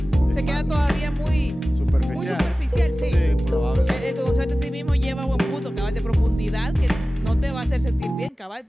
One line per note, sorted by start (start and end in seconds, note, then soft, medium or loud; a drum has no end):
0.00 0.11 F#1 loud
0.00 0.15 D3 medium
0.00 0.15 G3 medium
0.00 0.15 C4 medium
0.00 0.15 D4 medium
0.00 0.15 D#4 medium
0.00 0.16 G4 medium
0.12 1.47 F1 loud
0.12 0.90 C3 loud
0.12 0.90 F3 loud
0.12 0.91 A#3 loud
0.12 0.23 D4 loud
0.12 kick loud
0.12 closed hi-hat medium
0.22 0.95 D#4 loud
0.39 closed hi-hat soft
0.48 closed hi-hat medium
0.75 kick medium
0.75 snare soft
0.75 closed hi-hat soft
0.87 finger snap medium
0.87 snare loud
0.87 closed hi-hat medium
1.16 closed hi-hat soft
1.24 1.80 C3 medium
1.24 1.81 F3 medium
1.24 1.81 A#3 medium
1.24 1.82 D#4 medium
1.24 kick medium
1.24 closed hi-hat medium
1.50 closed hi-hat soft
1.62 1.99 C2 medium
1.62 closed hi-hat medium
1.88 kick medium
1.99 2.38 C3 medium
1.99 2.38 F3 medium
1.99 2.39 A#3 medium
1.99 2.39 C4 medium
1.99 closed hi-hat medium
2.23 closed hi-hat soft
2.39 2.73 B1 loud
2.39 finger snap medium
2.39 snare loud
2.39 closed hi-hat medium
2.62 closed hi-hat soft
2.72 3.10 B1 medium
2.72 3.04 C#3 medium
2.72 3.05 F#3 medium
2.72 3.05 B3 medium
2.72 2.76 B4 medium
2.72 kick medium
2.77 3.06 D#4 medium
2.77 3.02 A#4 medium
2.77 closed hi-hat medium
2.99 3.27 B4 loud
2.99 closed hi-hat soft
3.13 3.84 A#1 loud
3.13 3.90 C3 loud
3.13 3.91 F3 medium
3.13 3.91 A#3 medium
3.13 3.92 D4 loud
3.13 kick loud
3.13 closed hi-hat medium
3.27 3.50 G#4 medium
3.39 closed hi-hat soft
3.47 closed hi-hat medium
3.52 3.77 A#4 loud
3.75 4.00 C5 loud
3.75 kick medium
3.75 closed hi-hat soft
3.87 finger snap loud
3.87 snare loud
3.87 closed hi-hat medium
4.02 4.13 A#4 medium
4.16 closed hi-hat soft
4.23 4.80 C3 medium
4.23 4.80 F3 medium
4.23 4.81 A#3 medium
4.23 4.81 C4 medium
4.23 closed hi-hat medium
4.28 4.62 C2 loud
4.28 5.38 A#4 loud
4.28 kick medium
4.49 closed hi-hat soft
4.62 closed hi-hat medium
4.88 kick medium
5.00 5.78 C3 medium
5.00 5.78 F3 medium
5.00 5.79 A#3 medium
5.00 5.79 C4 medium
5.00 closed hi-hat medium
5.23 5.38 A#1 medium
5.23 closed hi-hat soft
5.35 5.39 G#4 medium
5.40 5.78 G4 medium
5.40 finger snap medium
5.40 snare loud
5.40 closed hi-hat medium
5.62 closed hi-hat soft
5.77 6.11 F#1 medium
5.77 8.29 G#4 medium
5.77 closed hi-hat medium
5.99 closed hi-hat soft
6.13 7.47 F1 loud
6.13 6.91 C3 medium
6.13 6.91 F3 medium
6.13 6.92 A#3 medium
6.13 6.92 D#4 loud
6.13 kick loud
6.13 closed hi-hat medium
6.48 closed hi-hat medium
6.75 kick medium
6.75 snare soft
6.75 closed hi-hat soft
6.88 finger snap medium
6.88 snare loud
6.88 closed hi-hat medium
7.16 closed hi-hat soft
7.23 7.80 C3 medium
7.23 7.80 F3 medium
7.23 7.80 A#3 medium
7.23 7.81 D#4 medium
7.23 closed hi-hat medium
7.28 kick medium
7.50 closed hi-hat soft
7.63 7.98 C2 loud
7.63 closed hi-hat medium
7.87 closed hi-hat soft
8.01 8.29 C3 medium
8.01 8.29 F3 medium
8.01 8.29 A#3 medium
8.01 8.29 F4 medium
8.01 8.29 G#5 medium
8.01 closed hi-hat medium
8.23 closed hi-hat soft